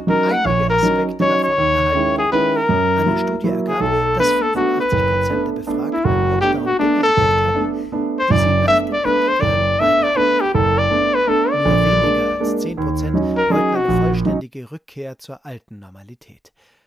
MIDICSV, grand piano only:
0, 0, Header, 1, 2, 480
1, 0, Start_track
1, 0, Tempo, 373367
1, 563, Time_signature, 3, 2, 24, 8
1, 18537, End_track
2, 0, Start_track
2, 0, Title_t, "Grand piano"
2, 0, Program_c, 0, 0
2, 90, Note_on_c, 0, 54, 50
2, 96, Note_on_c, 0, 61, 42
2, 100, Note_on_c, 0, 63, 54
2, 408, Note_off_c, 0, 54, 0
2, 412, Note_off_c, 0, 61, 0
2, 413, Note_off_c, 0, 63, 0
2, 575, Note_on_c, 0, 34, 59
2, 984, Note_off_c, 0, 34, 0
2, 1063, Note_on_c, 0, 54, 47
2, 1068, Note_on_c, 0, 61, 41
2, 1075, Note_on_c, 0, 63, 48
2, 1376, Note_off_c, 0, 54, 0
2, 1378, Note_off_c, 0, 61, 0
2, 1382, Note_off_c, 0, 63, 0
2, 1539, Note_on_c, 0, 54, 49
2, 1540, Note_on_c, 0, 61, 45
2, 1554, Note_on_c, 0, 63, 53
2, 1854, Note_off_c, 0, 54, 0
2, 1855, Note_off_c, 0, 61, 0
2, 1862, Note_off_c, 0, 63, 0
2, 2028, Note_on_c, 0, 39, 59
2, 2433, Note_off_c, 0, 39, 0
2, 2503, Note_on_c, 0, 51, 46
2, 2510, Note_on_c, 0, 61, 43
2, 2513, Note_on_c, 0, 56, 45
2, 2517, Note_on_c, 0, 64, 49
2, 2817, Note_off_c, 0, 51, 0
2, 2821, Note_off_c, 0, 61, 0
2, 2822, Note_off_c, 0, 56, 0
2, 2824, Note_off_c, 0, 64, 0
2, 2981, Note_on_c, 0, 51, 52
2, 2987, Note_on_c, 0, 56, 46
2, 2990, Note_on_c, 0, 64, 55
2, 2993, Note_on_c, 0, 61, 45
2, 3297, Note_off_c, 0, 51, 0
2, 3300, Note_off_c, 0, 56, 0
2, 3301, Note_off_c, 0, 64, 0
2, 3303, Note_off_c, 0, 61, 0
2, 3457, Note_on_c, 0, 42, 62
2, 3868, Note_off_c, 0, 42, 0
2, 3935, Note_on_c, 0, 54, 46
2, 3938, Note_on_c, 0, 58, 44
2, 3947, Note_on_c, 0, 64, 54
2, 4254, Note_off_c, 0, 54, 0
2, 4256, Note_off_c, 0, 58, 0
2, 4260, Note_off_c, 0, 64, 0
2, 4422, Note_on_c, 0, 54, 49
2, 4424, Note_on_c, 0, 58, 44
2, 4431, Note_on_c, 0, 64, 55
2, 4738, Note_off_c, 0, 54, 0
2, 4739, Note_off_c, 0, 58, 0
2, 4742, Note_off_c, 0, 64, 0
2, 4887, Note_on_c, 0, 35, 65
2, 5303, Note_off_c, 0, 35, 0
2, 5383, Note_on_c, 0, 57, 47
2, 5386, Note_on_c, 0, 59, 47
2, 5389, Note_on_c, 0, 62, 56
2, 5699, Note_off_c, 0, 57, 0
2, 5700, Note_off_c, 0, 59, 0
2, 5702, Note_off_c, 0, 62, 0
2, 5848, Note_on_c, 0, 59, 50
2, 5851, Note_on_c, 0, 57, 52
2, 5859, Note_on_c, 0, 62, 54
2, 6172, Note_off_c, 0, 59, 0
2, 6173, Note_off_c, 0, 57, 0
2, 6177, Note_off_c, 0, 62, 0
2, 6325, Note_on_c, 0, 30, 62
2, 6742, Note_off_c, 0, 30, 0
2, 6813, Note_on_c, 0, 57, 50
2, 6818, Note_on_c, 0, 59, 44
2, 6825, Note_on_c, 0, 62, 52
2, 7134, Note_off_c, 0, 57, 0
2, 7137, Note_off_c, 0, 59, 0
2, 7140, Note_off_c, 0, 62, 0
2, 7286, Note_on_c, 0, 57, 51
2, 7291, Note_on_c, 0, 59, 47
2, 7297, Note_on_c, 0, 62, 60
2, 7611, Note_off_c, 0, 57, 0
2, 7613, Note_off_c, 0, 59, 0
2, 7616, Note_off_c, 0, 62, 0
2, 7773, Note_on_c, 0, 30, 66
2, 8186, Note_off_c, 0, 30, 0
2, 8262, Note_on_c, 0, 57, 49
2, 8267, Note_on_c, 0, 59, 47
2, 8276, Note_on_c, 0, 62, 54
2, 8578, Note_off_c, 0, 57, 0
2, 8581, Note_off_c, 0, 59, 0
2, 8586, Note_off_c, 0, 62, 0
2, 8731, Note_on_c, 0, 57, 53
2, 8736, Note_on_c, 0, 59, 49
2, 8743, Note_on_c, 0, 62, 57
2, 9053, Note_off_c, 0, 57, 0
2, 9056, Note_off_c, 0, 59, 0
2, 9059, Note_off_c, 0, 62, 0
2, 9216, Note_on_c, 0, 30, 61
2, 9628, Note_off_c, 0, 30, 0
2, 9700, Note_on_c, 0, 57, 48
2, 9704, Note_on_c, 0, 59, 46
2, 9713, Note_on_c, 0, 62, 57
2, 10017, Note_off_c, 0, 57, 0
2, 10020, Note_off_c, 0, 59, 0
2, 10024, Note_off_c, 0, 62, 0
2, 10184, Note_on_c, 0, 59, 48
2, 10185, Note_on_c, 0, 57, 49
2, 10196, Note_on_c, 0, 62, 56
2, 10499, Note_off_c, 0, 59, 0
2, 10500, Note_off_c, 0, 57, 0
2, 10505, Note_off_c, 0, 62, 0
2, 10671, Note_on_c, 0, 30, 63
2, 10676, Note_on_c, 0, 42, 62
2, 11076, Note_off_c, 0, 30, 0
2, 11078, Note_off_c, 0, 42, 0
2, 11150, Note_on_c, 0, 57, 50
2, 11158, Note_on_c, 0, 62, 52
2, 11159, Note_on_c, 0, 59, 46
2, 11462, Note_off_c, 0, 57, 0
2, 11466, Note_off_c, 0, 59, 0
2, 11466, Note_off_c, 0, 62, 0
2, 11630, Note_on_c, 0, 57, 51
2, 11636, Note_on_c, 0, 59, 48
2, 11636, Note_on_c, 0, 62, 58
2, 11942, Note_off_c, 0, 57, 0
2, 11944, Note_off_c, 0, 59, 0
2, 11944, Note_off_c, 0, 62, 0
2, 12108, Note_on_c, 0, 30, 62
2, 12513, Note_off_c, 0, 30, 0
2, 12599, Note_on_c, 0, 59, 44
2, 12600, Note_on_c, 0, 57, 50
2, 12610, Note_on_c, 0, 62, 57
2, 12906, Note_off_c, 0, 57, 0
2, 12906, Note_off_c, 0, 59, 0
2, 12911, Note_off_c, 0, 62, 0
2, 13058, Note_on_c, 0, 57, 57
2, 13062, Note_on_c, 0, 59, 48
2, 13071, Note_on_c, 0, 62, 60
2, 13375, Note_off_c, 0, 57, 0
2, 13377, Note_off_c, 0, 59, 0
2, 13381, Note_off_c, 0, 62, 0
2, 13554, Note_on_c, 0, 30, 71
2, 13956, Note_off_c, 0, 30, 0
2, 14016, Note_on_c, 0, 57, 52
2, 14029, Note_on_c, 0, 59, 47
2, 14030, Note_on_c, 0, 62, 59
2, 14334, Note_off_c, 0, 57, 0
2, 14340, Note_off_c, 0, 59, 0
2, 14340, Note_off_c, 0, 62, 0
2, 14488, Note_on_c, 0, 57, 52
2, 14494, Note_on_c, 0, 59, 48
2, 14500, Note_on_c, 0, 62, 64
2, 14809, Note_off_c, 0, 57, 0
2, 14812, Note_off_c, 0, 59, 0
2, 14815, Note_off_c, 0, 62, 0
2, 14979, Note_on_c, 0, 34, 70
2, 14981, Note_on_c, 0, 50, 64
2, 15387, Note_off_c, 0, 34, 0
2, 15389, Note_off_c, 0, 50, 0
2, 15465, Note_on_c, 0, 56, 52
2, 15470, Note_on_c, 0, 58, 45
2, 15471, Note_on_c, 0, 62, 56
2, 15777, Note_off_c, 0, 56, 0
2, 15780, Note_off_c, 0, 58, 0
2, 15781, Note_off_c, 0, 62, 0
2, 15943, Note_on_c, 0, 56, 53
2, 15948, Note_on_c, 0, 58, 48
2, 15955, Note_on_c, 0, 62, 54
2, 16257, Note_off_c, 0, 56, 0
2, 16259, Note_off_c, 0, 58, 0
2, 16262, Note_off_c, 0, 62, 0
2, 16423, Note_on_c, 0, 39, 65
2, 16829, Note_off_c, 0, 39, 0
2, 16889, Note_on_c, 0, 54, 46
2, 16904, Note_on_c, 0, 61, 45
2, 16906, Note_on_c, 0, 63, 52
2, 17209, Note_off_c, 0, 54, 0
2, 17217, Note_off_c, 0, 61, 0
2, 17218, Note_off_c, 0, 63, 0
2, 17356, Note_on_c, 0, 54, 51
2, 17363, Note_on_c, 0, 61, 46
2, 17375, Note_on_c, 0, 63, 54
2, 17683, Note_off_c, 0, 54, 0
2, 17686, Note_off_c, 0, 61, 0
2, 17692, Note_off_c, 0, 63, 0
2, 17848, Note_on_c, 0, 34, 62
2, 18261, Note_off_c, 0, 34, 0
2, 18325, Note_on_c, 0, 54, 48
2, 18329, Note_on_c, 0, 61, 42
2, 18335, Note_on_c, 0, 63, 57
2, 18537, Note_off_c, 0, 54, 0
2, 18537, Note_off_c, 0, 61, 0
2, 18537, Note_off_c, 0, 63, 0
2, 18537, End_track
0, 0, End_of_file